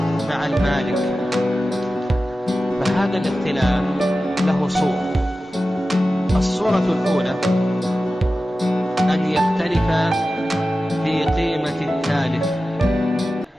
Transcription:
Already playing: bassoon E2, steel-string acoustic guitar A2 E3 A3 C#4 A4, upright piano E5
0.18 bassoon A2, steel-string acoustic guitar E3 A3 C#4, tambourine
0.22 steel-string acoustic guitar A4
0.52 upright piano D5
0.57 bassoon B2, steel-string acoustic guitar B2 G3 B3 D4 F#4, kick
0.92 steel-string acoustic guitar G3, upright piano C#5, tambourine
0.97 steel-string acoustic guitar B3 D4 F#4
1.18 bassoon B2, steel-string acoustic guitar B3 D4 F#4
1.32 steel-string acoustic guitar B2 G3 B3 D4 F#4, upright piano B4, clap
1.71 bassoon B2, steel-string acoustic guitar G3 B3 D4 F#4, tambourine
1.94 steel-string acoustic guitar B3 D4 F#4
2.10 bassoon B2, kick
2.46 steel-string acoustic guitar G3 B3 D4 F#4, tambourine
2.70 steel-string acoustic guitar B3 D4 F#4
2.85 steel-string acoustic guitar B2 G3 B3 D4 F#4, clap
3.23 bassoon C#2, steel-string acoustic guitar G3 B3 D4 F#4, tambourine
3.61 bassoon D2, steel-string acoustic guitar D3 F#3 A3 C#4 F#4, kick
3.99 steel-string acoustic guitar F#3 A3 C#4 F#4, upright piano D5, tambourine
4.23 bassoon D2, steel-string acoustic guitar A3 C#4 F#4
4.38 steel-string acoustic guitar D3 F#3 A3 F#4, clap
4.75 bassoon D2, steel-string acoustic guitar F#3 A3 C#4 F#4, upright piano F#5, tambourine
4.99 steel-string acoustic guitar A3 C#4 F#4
5.15 kick
5.52 bassoon A2, steel-string acoustic guitar F#3 A3 C#4 F#4, tambourine
5.75 steel-string acoustic guitar A3 C#4 F#4
5.91 steel-string acoustic guitar D3 F#3 A3 C#4 F#4, clap
6.29 bassoon B2, steel-string acoustic guitar F#3 A3 D4 F#4, kick, tambourine
6.53 steel-string acoustic guitar A3 D4 F#4
6.65 steel-string acoustic guitar B2 F#3 A3 D4, bassoon B2, upright piano E5
6.69 steel-string acoustic guitar F#4
7.04 steel-string acoustic guitar F#3 A3 D4 F#4, upright piano D5, tambourine
7.29 bassoon B2, steel-string acoustic guitar A3 D4 F#4
7.43 steel-string acoustic guitar B2 F#3 A3 D4 F#4, upright piano C#5, clap
7.82 bassoon B2, steel-string acoustic guitar F#3 A3 D4 F#4, tambourine
8.06 steel-string acoustic guitar A3 D4 F#4
8.21 bassoon B2, kick
8.59 steel-string acoustic guitar F#3 A3 D4 F#4, tambourine
8.83 steel-string acoustic guitar A3 D4 F#4
8.97 steel-string acoustic guitar B2 F#3 A3 D4 F#4, upright piano F#5, clap
9.36 bassoon G2, steel-string acoustic guitar F#3 A3 D4 F#4, upright piano A5, tambourine
9.59 steel-string acoustic guitar A3 D4 F#4
9.75 steel-string acoustic guitar A2 E3 A3 C#4 A4, bassoon A2, kick
10.11 steel-string acoustic guitar E3 A3 C#4 A4, upright piano G5, tambourine
10.36 bassoon A2, steel-string acoustic guitar A3 C#4 A4
10.51 steel-string acoustic guitar A2 E3 A3 C#4 A4, clap
10.90 bassoon A2, steel-string acoustic guitar E3 A3 C#4 A4, tambourine
11.12 steel-string acoustic guitar A3 C#4 A4
11.26 upright piano F#5, kick
11.66 bassoon E2, steel-string acoustic guitar E3 A3 C#4 A4, tambourine
11.88 steel-string acoustic guitar A3 C#4 A4, upright piano E5
12.04 steel-string acoustic guitar A2 E3 A3 C#4 A4, clap
12.41 bassoon A2, steel-string acoustic guitar E3 A3 C#4, upright piano C#5, tambourine
12.45 steel-string acoustic guitar A4
12.80 steel-string acoustic guitar B2 G3 B3 D4 F#4, bassoon B2, upright piano D5, kick
13.19 steel-string acoustic guitar G3 B3 D4 F#4, tambourine
13.41 steel-string acoustic guitar F#4

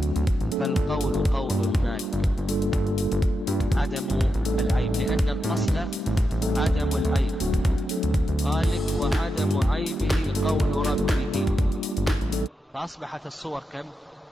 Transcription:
Already playing: analog synth bass D2, tine electric piano F#3 A3 C4 D4 F#4
0.03 closed hi-hat
0.16 analog synth bass D2, closed hi-hat
0.27 kick, closed hi-hat
0.41 analog synth bass A1, closed hi-hat
0.51 tine electric piano F#3 A3 C4 D4 A4, closed hi-hat
0.65 closed hi-hat
0.75 analog synth bass G1, tine electric piano G3 A#3 D4 F4 A4, kick, closed hi-hat
1.01 open hi-hat
1.14 analog synth bass G1, closed hi-hat
1.25 kick, closed hi-hat
1.49 analog synth bass G2, tine electric piano G3 A#3 D4 F4 G4, open hi-hat
1.63 closed hi-hat
1.75 analog synth bass F1, kick, closed hi-hat
1.99 open hi-hat
2.13 analog synth bass G1, closed hi-hat
2.24 kick, closed hi-hat
2.38 analog synth bass G1, closed hi-hat
2.48 tine electric piano G3 A#3 D4 F4 A4, open hi-hat
2.62 closed hi-hat
2.72 analog synth bass G1, tine electric piano G3 A#3 D4 F4 A4, kick, closed hi-hat
2.87 closed hi-hat
2.98 open hi-hat
3.12 analog synth bass G1, closed hi-hat
3.22 kick, closed hi-hat
3.46 analog synth bass G2, tine electric piano G3 A#3 D4 F4 G4, open hi-hat
3.60 kick, closed hi-hat
3.72 analog synth bass F1, kick, closed hi-hat
3.85 closed hi-hat
3.96 open hi-hat
4.10 analog synth bass G1, closed hi-hat
4.21 kick, closed hi-hat
4.34 analog synth bass A1, closed hi-hat
4.45 tine electric piano G3 A3 C4 D#4 A4, open hi-hat
4.59 closed hi-hat
4.69 analog synth bass A1, tine electric piano G3 A3 C4 D#4 A4, kick, closed hi-hat
4.94 open hi-hat
5.08 analog synth bass A1, closed hi-hat
5.19 kick, closed hi-hat
5.43 analog synth bass A2, tine electric piano G3 A3 C4 D#4 G4, open hi-hat
5.57 closed hi-hat
5.68 analog synth bass G1, kick, closed hi-hat
5.93 open hi-hat
6.06 analog synth bass A1, closed hi-hat
6.17 kick, closed hi-hat
6.31 analog synth bass A1, closed hi-hat
6.41 tine electric piano G3 A3 C4 D#4 A4, open hi-hat
6.55 closed hi-hat
6.66 analog synth bass D2, tine electric piano F#3 A3 C4 D4 A4, kick, closed hi-hat
6.80 closed hi-hat
6.91 open hi-hat
7.05 analog synth bass D2, closed hi-hat
7.16 kick, closed hi-hat
7.29 closed hi-hat
7.40 analog synth bass D1, tine electric piano F#3 A3 C4 D4 F#4, open hi-hat
7.54 kick, closed hi-hat
7.65 analog synth bass C2, kick, closed hi-hat
7.78 closed hi-hat
7.89 tine electric piano F#3 A3 C4 D4 A4, open hi-hat
8.03 analog synth bass D2, closed hi-hat
8.14 kick, closed hi-hat
8.28 analog synth bass D2, closed hi-hat
8.39 open hi-hat
8.52 closed hi-hat
8.63 analog synth bass G1, tine electric piano G3 A#3 D4 F4 A4, kick, closed hi-hat, crash
8.88 open hi-hat
9.02 analog synth bass G1, closed hi-hat
9.12 kick, snare, closed hi-hat
9.37 analog synth bass G2, tine electric piano G3 A#3 D4 F4 G4, open hi-hat
9.51 closed hi-hat
9.62 analog synth bass F1, kick, closed hi-hat
9.86 open hi-hat
10.00 analog synth bass G1, closed hi-hat
10.10 kick, snare, closed hi-hat
10.24 analog synth bass G1, closed hi-hat
10.35 tine electric piano G3 A#3 D4 F4 A4, open hi-hat
10.49 closed hi-hat
10.60 analog synth bass G1, tine electric piano G3 A#3 D4 F4 A4, kick, closed hi-hat
10.73 closed hi-hat
10.84 snare, open hi-hat
10.98 analog synth bass G1, closed hi-hat
11.09 kick, snare, closed hi-hat
11.33 analog synth bass G2, tine electric piano G3 A#3 D4 F4 G4, open hi-hat
11.47 kick, closed hi-hat
11.58 analog synth bass F1, kick, closed hi-hat
11.72 closed hi-hat
11.83 open hi-hat
11.97 analog synth bass G1, closed hi-hat
12.07 kick, snare, closed hi-hat
12.21 analog synth bass A1, closed hi-hat
12.32 tine electric piano G3 A3 C4 D#4 A4, open hi-hat
12.46 closed hi-hat

